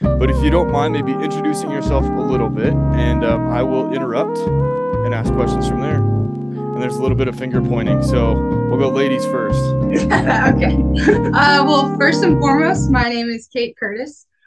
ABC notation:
X:1
M:4/4
L:1/16
Q:"Swing 16ths" 1/4=92
K:Bbdor
V:1 name="Muted trumpet"
=d c B3 A G4 E2 G A G2 | E8 _F A B2 _c3 z | G6 z2 A4 z4 | =d c B4 c8 z2 |
z4 B2 G3 A B4 z2 |]
V:2 name="Tine electric piano"
[E,G,B,C=d]12 [E,G,B,C=D]4 | [_F,A,_CDE]16 | [D,A,B,CF]12- [D,A,B,CF]2 [D,A,B,CF]2 | [E,G,B,C=D]12 [E,G,B,CD]4 |
[E,G,B,CD=D]8- [E,G,B,C_D=D]2 [E,G,B,CD]6 |]
V:3 name="Upright bass" clef=bass
C,,3 z B,,,2 z4 z C,, z2 C,,2 | D,,3 z _C,,2 z4 z D,, z2 =A,,,2 | B,,,3 z A,,,2 z4 z B,,, z2 =B,,,2 | C,,3 z B,,,2 z4 C,,2 z =D,, =B,,,2 |
C,,3 z B,,,2 z4 z C,, z2 C,,2 |]